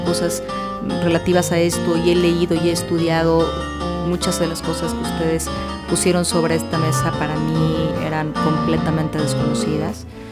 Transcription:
<<
  \new Staff \with { instrumentName = "Harpsichord" } { \time 4/4 \key f \minor \tempo 4 = 72 << { f'8 g'8 aes'16 bes'16 c''8 bes'16 aes'16 bes'8 f''16 ees''16 des''8 | c''16 bes'16 g'8 c''8 bes'8 aes'8 g'8 f'4 | g'2 f'2 | } \\ { c'2 bes2 | g'4 e'16 des'16 c'16 bes16 c'8 des'16 ees'16 r8 ees'16 des'16 | ees'16 d'16 c'16 bes16 c'4 d'4 c'4 | } >> }
  \new Staff \with { instrumentName = "Harpsichord" } { \clef bass \time 4/4 \key f \minor << { aes8 g8 f8 ees8 f8 g8 f8 ees8 | e8 f8 g8 e8 f8 g8 aes8 bes8 | g2 bes4 aes4 | } \\ { r1 | r1 | c,8 d,8 ees,16 f,16 g,8 f,16 ees,16 f,8 c16 bes,16 aes,8 | } >> }
>>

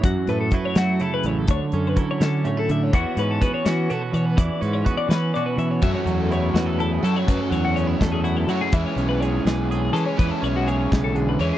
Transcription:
<<
  \new Staff \with { instrumentName = "Clean electric guitar" } { \time 6/8 \key fis \minor \tempo 4. = 83 fis'8 b'16 a'16 b'16 cis''16 fis'8 a'16 b'16 cis''16 a'16 | cis''8 a'16 b'16 a'16 cis''16 a'8 cis''16 a'16 e''16 cis''16 | fis'8 b'16 a'16 b'16 cis''16 fis'8 a'16 b'16 cis''16 b'16 | d''8 b'16 cis''16 b'16 d''16 b'8 d''16 b'16 e''16 cis''16 |
e''16 cis''8 a'16 cis''8 b'8 a'16 gis'16 a'16 cis''16 | b'16 a'16 cis''16 fis'16 cis''8 a'16 gis'16 fis'16 a'16 cis''16 gis'16 | e''16 cis''8 b'16 cis''8 b'8 a'16 gis'16 a'16 cis''16 | b'16 a'16 cis''16 fis'16 cis''8 b'16 a'16 gis'16 b'16 cis''16 gis'16 | }
  \new Staff \with { instrumentName = "Clean electric guitar" } { \time 6/8 \key fis \minor << { r8 a8 e'8 a8 e'4 | r8 cis'8 e'8 cis'8 cis'16 e'8. | <b cis' fis'>8 cis'8 fis'8 cis'8 fis'4~ | fis'8 cis'8 fis'8 cis'8 fis'4~ |
fis'4 e'8 fis'16 a'16 e'4 | r4 cis'16 e'16 a'8 e'4 | r4 gis'8 gis'8 gis'4 | r4 gis'2 | } \\ { <fis, e>4 fis4 cis4 | d4 fis4 a,4 | e4 b4 b,4 | e4 b4 b,4 |
fis,8 fis2 fis8 | fis,8 fis2 fis8 | e8 cis'2 cis'8 | e8 cis'4 cis8 d8 e8 | } >> }
  \new Staff \with { instrumentName = "Overdriven electric guitar" } { \time 6/8 \key fis \minor r2. | r2. | r2. | r2. |
<fis a cis' fis'>2~ <fis a cis' fis'>8 <fis a cis' fis'>8 | <fis a cis' fis'>2~ <fis a cis' fis'>8 <fis a cis' fis'>8 | <e gis cis' gis'>2~ <e gis cis' gis'>8 <e gis cis' gis'>8 | <e gis cis' gis'>2~ <e gis cis' gis'>8 <e gis cis' gis'>8 | }
  \new Staff \with { instrumentName = "Fingered electric bass" } { \clef bass \time 6/8 \key fis \minor fis,16 r16 a,8 r8 fis8 r8 a,,8 | d,16 r16 fis,8 r8 d8 r8 d8 | e,16 r16 gis,8 r8 e8 r8 e8 | e,16 r16 gis,8 r8 e8 r8 e8 |
fis,16 r16 e,4 e,4 fis16 r16 | fis,16 r16 e,4 e,4 fis16 r16 | e,16 r16 b,,4 b,,4 e16 r16 | e,16 r16 b,,4 b,,4 e,16 r16 | }
  \new DrumStaff \with { instrumentName = "Drums" } \drummode { \time 6/8 <hh bd>8 hh8 <hh bd>8 <hh sn>8 hh8 hh8 | <hh bd>8 hh8 <hh bd>8 <hh sn>8 hh8 hh8 | <hh bd>8 hh8 <hh bd>8 <hh sn>8 hh8 hh8 | <hh bd>8 hh8 <hh bd>8 <hh sn>8 hh8 hh8 |
<hh bd>8 hh8 hh8 <hh sn>8 hh8 hh8 | <hh bd>8 hh8 hh8 <hh bd sn>8 hh8 hh8 | <hh bd>8 hh8 hh8 <hh sn>8 hh8 hh8 | <hh bd>8 hh8 hh8 <hh bd sn>8 hh8 hh8 | }
>>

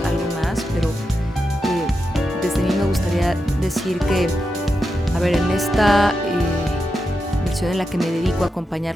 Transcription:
<<
  \new Staff \with { instrumentName = "Grand piano" } { \time 4/4 \key e \dorian \tempo 4 = 113 << { r2 r8 g''8 a''4 | r1 | r1 | r1 | } \\ { <cis' e' g' b'>2.~ <cis' e' g' b'>8 r8 | <d' e' ais' cis''>2.~ <d' e' ais' cis''>8 <d' fis' g' ais' b'>8~ | <d' fis' g' ais' b'>2 <d' fis' g' d''>8 r16 <d' fis' g' d''>16 <d' fis' g' d''>8 r8 | <d' fis' g' a'>2.~ <d' fis' g' a'>8 <cis' e' fis' a'>8 | } >> }
  \new Staff \with { instrumentName = "Fingered electric bass" } { \clef bass \time 4/4 \key e \dorian a,,16 r8 b,,16 r16 a,,16 a,8 a,,8 cis,8 r8 f,,8 | fis,,16 r8 ais,,16 r16 fis,,16 fis,8 e,8 cis,8 r8 e,,8 | e,,16 r8 fis,,16 r16 e,,16 e,8 e,,8 r16 e,,16 e,,8 r8 | e,,8 e,,8 r16 fis,,16 r16 fis,,16 g,,8 r4 fis,,8 | }
  \new DrumStaff \with { instrumentName = "Drums" } \drummode { \time 4/4 hh16 <hh sn>16 hh16 <hh bd>16 sn16 hh16 <hho bd>16 <hh sn>16 <hh bd>8 hh16 hh16 sn16 <hh sn>16 <hho bd>16 hh16 | <hh bd>16 hh16 hh16 <hh bd>16 sn16 hh16 <hho bd>16 <hh sn>16 <hh bd>16 hh16 <hh bd>16 hh16 sn16 hh16 <hho bd>16 <hh sn>16 | hh8 hh16 <hh bd>16 sn8 <hho bd>16 <hh sn>16 <cymc bd sn>8. <bd sn>16 <cymc bd sn>4 | <cymc bd>8 <hh bd>16 hh16 sn16 hh16 hho16 <hh bd>16 <hh bd>8 hh16 hh16 sn16 sn16 <hho bd>16 <hh sn>16 | }
>>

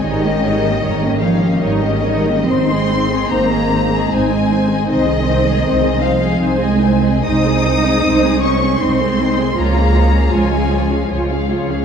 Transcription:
<<
  \new Staff \with { instrumentName = "Violin section" } { \time 3/4 \key aes \major \tempo 4 = 77 ees''4. f''8 ees''4 | c'''4 bes''4 aes''4 | ees''4. f''8 aes''4 | \key des \major ees'''4. des'''8 c'''4 |
bes''4 aes''4 r4 | }
  \new Staff \with { instrumentName = "Violin section" } { \time 3/4 \key aes \major <bes' des''>16 <g' ees''>16 <bes' des''>16 <g' ees''>16 <bes' des''>16 <g' ees''>16 <bes' des''>16 <g' ees''>16 <bes' des''>16 <g' ees''>16 <bes' des''>16 <g' ees''>16 | c''16 <aes' ees''>16 c''16 <aes' ees''>16 c''16 <aes' ees''>16 c''16 <aes' ees''>16 c''16 <aes' ees''>16 c''16 <aes' ees''>16 | c''16 <aes' ees''>16 c''16 <aes' ees''>16 c''16 <aes' ees''>16 c''16 <aes' ees''>16 c''16 <aes' ees''>16 c''16 <aes' ees''>16 | \key des \major <c'' ees''>16 <aes' c''>16 <c'' ees''>16 <aes' c''>16 <c'' ees''>16 <aes' c''>16 <c'' ees''>16 <aes' c''>16 <c'' ees''>16 <aes' c''>16 <c'' ees''>16 <aes' c''>16 |
<f' des''>16 <aes' f''>16 <f' des''>16 <aes' f''>16 <f' des''>16 <aes' f''>16 <f' des''>16 <aes' f''>16 <f' des''>16 <aes' f''>16 <f' des''>16 <aes' f''>16 | }
  \new Staff \with { instrumentName = "Viola section" } { \time 3/4 \key aes \major <g ees'>16 <bes des'>16 <g ees'>16 <bes des'>16 <g ees'>16 <bes des'>16 <g ees'>16 <bes des'>16 <g ees'>16 <bes des'>16 <g ees'>16 <bes des'>16 | <c' ees'>16 <aes c'>16 <c' ees'>16 <aes c'>16 <c' ees'>16 <aes c'>16 <c' ees'>16 <aes c'>16 <c' ees'>16 <aes c'>16 <c' ees'>16 <aes c'>16 | <c' ees'>16 <aes c'>16 <c' ees'>16 <aes c'>16 <c' ees'>16 <aes c'>16 <c' ees'>16 <aes c'>16 <c' ees'>16 <aes c'>16 <c' ees'>16 <aes c'>16 | \key des \major <c' ees'>16 <aes c'>16 <c' ees'>16 <aes c'>16 <c' ees'>16 <aes c'>16 <c' ees'>16 <aes c'>16 <c' ees'>16 <aes c'>16 <c' ees'>16 <aes c'>16 |
<f f'>16 <aes des'>16 <f f'>16 <aes des'>16 <f f'>16 <aes des'>16 <f f'>16 <aes des'>16 <f f'>16 <aes des'>16 <f f'>16 <aes des'>16 | }
  \new Staff \with { instrumentName = "Cello section" } { \clef bass \time 3/4 \key aes \major ees4. f8 ees4 | c'4 bes4 aes4 | ees4. f8 aes4 | \key des \major ees'4. des'8 c'4 |
bes4 aes4 r4 | }
  \new Staff \with { instrumentName = "Double bass section" } { \clef bass \time 3/4 \key aes \major aes,,4 aes,,4 aes,,4 | aes,,4 aes,,4 aes,,4 | c,4 c,4 c,4 | \key des \major c,4 c,4 c,4 |
des,4 des,4 des,4 | }
>>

